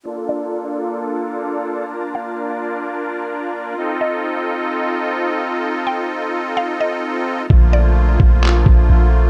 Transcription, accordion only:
0.06 3.74 A#3 medium
0.06 3.74 D4 medium
0.06 7.46 F4 medium
0.06 1.90 A4 medium
0.06 3.74 D5 medium
1.92 3.76 A#4 medium
3.78 7.46 C4 medium
3.78 7.46 D#4 medium
3.78 7.46 A4 medium
3.78 7.46 D#5 medium
7.50 9.29 D3 medium
7.50 9.29 F3 medium
7.50 9.29 A3 medium
7.50 9.29 A#3 medium
7.50 9.29 F4 medium

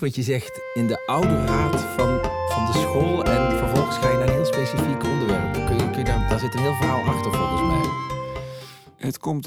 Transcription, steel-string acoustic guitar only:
1.22 1.46 C3 medium
1.22 1.47 E3 medium
1.22 1.47 A3 medium
1.22 1.47 C4 medium
1.22 1.47 F4 medium
1.48 1.73 E3 medium
1.48 1.72 A3 medium
1.48 1.72 C4 medium
1.48 1.72 F4 medium
1.73 2.23 A3 soft
1.73 2.23 C4 soft
1.73 2.23 F4 soft
2.23 muted steel-string acoustic guitar stroke soft
2.75 2.99 E3 medium
2.75 2.99 A3 soft
2.75 2.99 C4 medium
2.75 2.98 F4 medium
2.99 3.25 E3 medium
2.99 3.25 A3 medium
2.99 3.25 C4 medium
2.99 3.24 F4 medium
3.25 3.50 D3 medium
3.25 3.50 A#3 medium
3.25 3.51 C4 medium
3.25 3.50 F4 medium
3.51 3.76 A#3 soft
3.51 3.76 C4 medium
3.51 3.76 F4 medium
3.76 4.25 D3 soft
3.76 4.26 A#3 medium
3.76 4.26 C4 medium
3.76 4.26 F4 medium
4.27 muted steel-string acoustic guitar stroke medium
4.78 5.03 D3 medium
4.78 5.03 A#3 medium
4.78 5.03 C4 soft
4.78 5.02 F4 soft
5.03 5.28 A#3 medium
5.03 5.28 C4 medium
5.03 5.28 F4 medium
5.29 5.54 D3 medium
5.29 5.54 G3 medium
5.29 5.54 A#3 medium
5.29 5.53 D4 medium
5.29 5.53 G4 medium
5.54 5.78 G3 soft
5.54 5.79 A#3 medium
5.54 5.78 D4 medium
5.54 5.79 G4 medium
5.79 6.29 G3 soft
5.79 6.30 A#3 soft
5.79 6.29 D4 soft
5.79 6.30 G4 medium
6.30 muted steel-string acoustic guitar stroke medium
6.82 7.06 G3 medium
6.82 7.07 A#3 medium
6.82 7.07 D4 medium
6.82 7.06 G4 medium
7.07 7.33 G3 soft
7.07 7.33 A#3 medium
7.07 7.32 D4 medium
7.07 7.32 G4 medium
7.33 7.58 C3 medium
7.33 7.58 E3 medium
7.33 7.58 G3 medium
7.33 7.58 D4 medium
7.33 7.57 E4 medium
7.58 7.82 E3 medium
7.58 7.83 G3 medium
7.58 7.83 D4 medium
7.58 7.83 E4 medium
7.84 8.34 G3 soft
7.84 8.34 D4 soft
7.84 8.35 E4 soft
8.35 muted steel-string acoustic guitar stroke medium
8.86 9.11 E3 soft
8.86 9.11 G3 soft
8.86 9.11 D4 soft
8.86 9.10 E4 soft
9.11 9.31 E3 medium
9.11 9.31 G3 medium
9.11 9.31 D4 medium
9.11 9.31 E4 medium

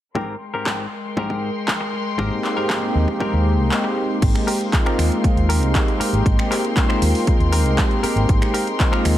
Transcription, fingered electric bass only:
2.19 2.29 G#1 medium
2.95 3.06 D#2 medium
3.34 3.59 D#2 loud
3.59 3.69 C2 medium
4.22 4.33 G#1 medium
4.99 5.09 D#2 medium
5.24 muted fingered electric bass stroke soft
5.37 5.62 D#2 loud
5.62 5.72 C2 medium
6.00 muted fingered electric bass stroke soft
6.13 6.23 G#1 medium
6.26 6.36 G#1 medium
7.02 7.12 D#2 medium
7.40 7.65 D#2 loud
7.65 7.75 C2 medium
8.03 muted fingered electric bass stroke soft
8.16 8.26 G#1 medium
8.29 8.39 G#1 medium
9.05 9.16 D#2 medium

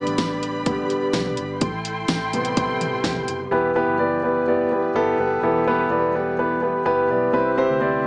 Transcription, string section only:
0.00 1.60 G4 medium
0.00 1.58 B4 medium
0.00 1.57 D5 medium
0.00 1.57 B5 medium
1.61 3.51 E4 medium
1.61 3.50 A4 medium
1.61 3.51 G5 medium
1.61 3.51 C6 medium
3.50 7.29 E3 soft
3.50 8.06 G3 soft
3.50 8.06 B3 soft
3.50 8.06 G4 soft
3.50 7.30 B4 medium
7.32 8.06 C3 medium
7.32 8.06 E4 soft

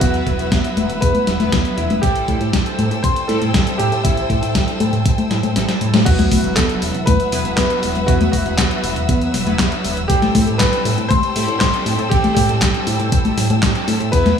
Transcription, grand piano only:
0.00 1.05 F#4 loud
1.01 1.79 B4 loud
1.77 2.03 E4 medium
2.02 3.06 G4 medium
3.03 3.29 C5 loud
3.28 3.75 A4 medium
3.78 4.05 G4 medium
4.03 5.51 E4 medium
6.05 6.58 F#4 loud
6.56 7.08 A4 loud
7.06 7.53 B4 loud
7.56 8.09 B4 loud
8.06 8.30 F#4 medium
8.32 9.80 F#4 medium
10.08 10.61 G4 loud
10.58 11.11 B4 loud
11.09 11.57 C5 loud
11.59 12.12 C5 loud
12.09 12.33 G4 medium
12.35 13.83 G4 loud
14.12 14.39 B4 loud

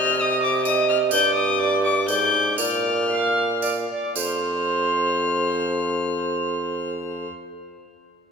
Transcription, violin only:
0.00 0.22 F6 loud
0.21 0.42 D#6 loud
0.43 0.65 D6 loud
0.65 0.88 D#6 loud
0.89 0.97 F6 loud
1.12 1.34 G6 loud
1.35 1.60 D#6 loud
1.59 1.83 D6 loud
1.84 2.08 D6 loud
2.08 2.57 G6 loud
2.59 3.60 F6 medium
4.17 7.27 F6 medium

